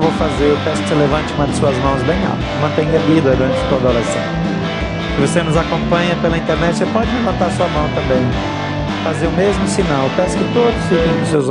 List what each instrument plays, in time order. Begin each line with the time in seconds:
Already playing: overdriven electric guitar G5
0.00 picked electric bass G1, overdriven electric guitar G2 D3 G3, snare, open hi-hat
0.19 picked electric bass G1, overdriven electric guitar G2 D3 G3, kick
0.37 picked electric bass G1, overdriven electric guitar G2 D3 G3, kick, open hi-hat
0.55 picked electric bass G1, overdriven electric guitar G2 D3 G3
0.74 picked electric bass G2, overdriven electric guitar G2 D3 G3 D5, snare, open hi-hat
0.93 picked electric bass D2, overdriven electric guitar G2 D3 G3 C4 E5, snare
1.04 overdriven electric guitar B3
1.10 picked electric bass E1, overdriven electric guitar E2 B2 E3 B3, kick, crash
1.29 picked electric bass E1, overdriven electric guitar E2 B2, crash
1.39 kick
1.48 picked electric bass E1, overdriven electric guitar E2 B2, snare, crash
1.66 picked electric bass E1, overdriven electric guitar E2 B2 E3 D4, crash
1.84 picked electric bass D2, overdriven electric guitar E2 B2 E4, kick, crash
2.03 picked electric bass E1, overdriven electric guitar E2 B2 E3, crash
2.13 kick
2.22 picked electric bass G#1, overdriven electric guitar E2 B2, snare, crash
2.41 picked electric bass G1, overdriven electric guitar G2 D3 G3 D4, kick, crash
2.59 picked electric bass G1, overdriven electric guitar G2 D3 G3, crash
2.78 picked electric bass G1, overdriven electric guitar G2 D3, crash
2.87 kick
2.96 picked electric bass G1, overdriven electric guitar G2 D3 G3 B3, snare, crash
3.14 picked electric bass G1, overdriven electric guitar G2 D3 B3, crash
3.33 picked electric bass F2, overdriven electric guitar G2 D3, kick, crash
3.51 picked electric bass G1, overdriven electric guitar G2 D3 G3, crash
3.61 kick
3.69 picked electric bass B1, overdriven electric guitar G2 D3, snare, crash
3.88 picked electric bass A1, overdriven electric guitar A2 E3 A3 D4, kick, crash
3.99 overdriven electric guitar C4
4.06 picked electric bass A1, overdriven electric guitar A2 E3 A3 C4, crash
4.25 picked electric bass A1, overdriven electric guitar A2 E3, crash
4.35 kick
4.43 picked electric bass A1, overdriven electric guitar A2 E3, snare, crash
4.61 picked electric bass A1, overdriven electric guitar A2 E3 A3 E4, crash
4.81 picked electric bass G2, overdriven electric guitar A2 E3, kick, crash
4.99 picked electric bass A1, overdriven electric guitar A2 E3 A3, crash
5.09 kick
5.17 picked electric bass A2, overdriven electric guitar A2 E3 E4, snare, crash
5.36 picked electric bass D2, overdriven electric guitar A2 E3, crash
5.55 picked electric bass D2, overdriven electric guitar D3 A3 D4 F4, kick, crash
5.74 picked electric bass D2, overdriven electric guitar D3 A3, crash
5.83 kick
5.92 picked electric bass D2, overdriven electric guitar D3 A3 D4, snare, crash
6.10 picked electric bass D2, overdriven electric guitar D3 A3, crash
6.29 picked electric bass C3, overdriven electric guitar D3 A3, kick, crash
6.47 picked electric bass D2, overdriven electric guitar D3 A3 D4, crash
6.56 kick
6.66 overdriven electric guitar D3 A3, picked electric bass D3, snare
6.85 picked electric bass G2, overdriven electric guitar D3 A3 C4, snare
6.95 overdriven electric guitar B3
7.03 picked electric bass E1, overdriven electric guitar E2 B2 E3 B3, kick, crash
7.22 picked electric bass E1, overdriven electric guitar E2 B2, crash
7.31 kick
7.39 picked electric bass E1, overdriven electric guitar E2 B2, snare, crash
7.58 picked electric bass E1, overdriven electric guitar E2 B2 E3 D4, crash
7.76 picked electric bass D2, overdriven electric guitar E2 B2 E4, kick, crash
7.95 picked electric bass E1, overdriven electric guitar E2 B2 E3, crash
8.04 kick
8.14 picked electric bass F#1, overdriven electric guitar E2 B2, snare, crash
8.32 picked electric bass G1, overdriven electric guitar G2 D3 G3 D4, kick, crash
8.50 picked electric bass G1, overdriven electric guitar G2 D3 G3, crash
8.69 picked electric bass G1, overdriven electric guitar G2 D3, crash
8.78 kick
8.87 picked electric bass G1, overdriven electric guitar G2 D3 G3 B3, snare, crash
9.06 picked electric bass G1, overdriven electric guitar G2 D3 B3, crash
9.24 picked electric bass F2, overdriven electric guitar G2 D3, kick, crash
9.43 picked electric bass G1, overdriven electric guitar G2 D3 G3, crash
9.52 kick
9.59 overdriven electric guitar G2 D3 A3, picked electric bass G2, snare, crash
9.80 picked electric bass A1, overdriven electric guitar A2 E3 A3, kick, crash
9.98 picked electric bass A1, overdriven electric guitar A2 E3 A3 D4, crash
10.17 picked electric bass A1, overdriven electric guitar A2 E3, crash
10.26 kick
10.35 picked electric bass A1, overdriven electric guitar A2 E3 E4, snare, crash
10.53 picked electric bass A1, overdriven electric guitar A2 E3 A3, crash
10.72 picked electric bass G2, overdriven electric guitar A2 E3 E4, kick, crash
10.90 picked electric bass A1, overdriven electric guitar A2 E3 A3, crash
11.00 kick
11.09 picked electric bass A2, overdriven electric guitar A2 E3 C4, snare, crash
11.27 picked electric bass E2, overdriven electric guitar A2 E3, crash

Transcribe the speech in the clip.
vou fazer. Eu peço que você levante uma de suas mãos bem alto. Mantenha erguida durante toda a oração. Se você nos acompanha pela internet, você pode levantar sua mão também. Fazer o mesmo sinal. Eu peço que todos fiquem com seus